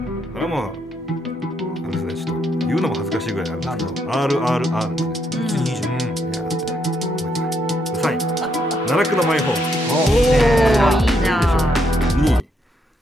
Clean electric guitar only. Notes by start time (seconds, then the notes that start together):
0.07 G3
0.40 E4
1.08 E3
1.25 B3
1.42 E3
1.59 F#3
1.93 E3
2.27 E3
2.61 B3
2.78 G3
3.12 E4
3.79 E3
3.96 B3
4.13 E4
4.30 E4
4.47 E3
4.64 E3
4.98 E3
5.32 B3
5.49 E3
5.83 E4
6.51 E3
6.68 B3
6.85 E3
7.01 F#3
7.35 E3
7.69 E3
8.03 B3
8.20 E3
8.54 E4
9.22 E3
9.39 B3
9.56 E4
9.73 E3
9.90 E3